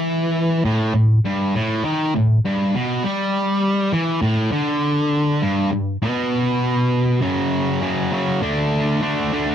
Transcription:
X:1
M:4/4
L:1/8
Q:1/4=100
K:Glyd
V:1 name="Distorted electric guitar" clef=bass
E,2 A,, A,, G,, A,, ^D, A,, | G,, B,, G,3 E, A,, D,- | D,2 G,, G,, B,,4 | [F,,C,F,]2 [F,,C,F,] [F,,C,F,] [D,A,D]2 [D,A,D] [D,A,D] |]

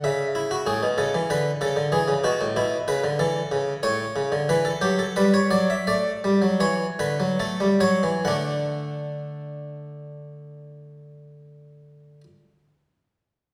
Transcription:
X:1
M:3/4
L:1/16
Q:1/4=83
K:D
V:1 name="Harpsichord"
e2 E F ^G2 A2 B2 A2 | ^G2 F2 E2 B2 A4 | c4 B A G A B c d e | d4 c2 B2 A2 c2 |
[A,Df]12- | [A,Df]12 |]
V:2 name="Harpsichord" clef=bass
C,4 A,, B,, C, E, D,2 C, D, | E, C, B,, A,, B,,2 C, D, E,2 C,2 | A,,2 C, D, E,2 F,2 G,2 F,2 | A,2 G, F, E,2 D, F, A, G, F, E, |
D,12- | D,12 |]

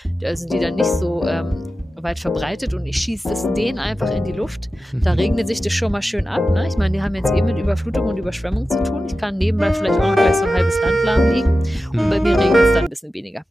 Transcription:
X:1
M:4/4
L:1/8
Q:"Swing" 1/4=205
K:Fdor
V:1 name="Alto saxophone"
z8 | z8 | z8 | z8 |
z8 | z8 | z8 | z8 |
z E2 F G G2 B | B6- B z | z E2 F G B2 F |]
V:2 name="Grand piano"
z3 [G,CFBd]2 [F,B,EAc] z2 | [G,CFBd]3 z4 [F,B,EAc] | z6 [_G,=B,=E=A_d] [=G,CF_B=d]- | [G,CFBd] z2 [D,A,Gce]3 z2 |
z3 [G,CFBd]3 z2 | z3 [F,B,EAc]3 z2 | z [D,A,Gce]3 z2 [F,B,EAc] z | z3 [G,CFBd]3 z2 |
z3 [F,B,EAc] z [B,EAdf] z2 | z4 [G,CFBd]3 z | z4 [A,_D_G=Be] [=G,CF_B=d]2 z |]
V:3 name="Upright bass" clef=bass
F,,2 C,,2 D,,2 E,,2 | F,,2 G,,2 E,,2 D,, z | B,,,2 C,,2 D,, z C,,2 | B,,,2 A,,,2 G,,, z B,,,2 |
C,,2 E,,2 G,,2 F,,2 | B,,2 G,,2 F,,2 E,,2 | (3C,, B,,, F,,, F,,2 E,,2 =B,,, z | B,,,2 C,, z D,,2 E,, z |
F,,2 G,, z A,,2 G,, z | F,, z C,,2 D,, z E,,2 | C,,2 B,,,2 G,,,2 A,,,2 |]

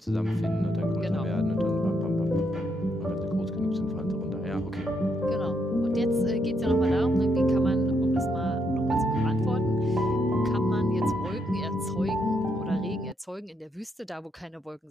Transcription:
X:1
M:3/4
L:1/8
Q:1/4=83
K:Gmix
V:1 name="Grand piano"
z e d2 c2 | B2 d3 z | z d c2 _B2 | A2 c2 f2 |
a3 b c'2 | b3 a g z |]
V:2 name="Grand piano" clef=bass
(3A,, E, G, (3E, G, A, (3E, G, E, | (3G,, D, G, (3D, G, A, (3D, G, D, | (3G,, D, G, (3D, G, _B, (3D, G, D, | (3F,, C, G, (3C, G, C (3C, G, C, |
(3D,, A,, ^F, (3A,, F, B, (3A,, F, A,, | (3G,, D, G, (3D, G, A, (3D, G, D, |]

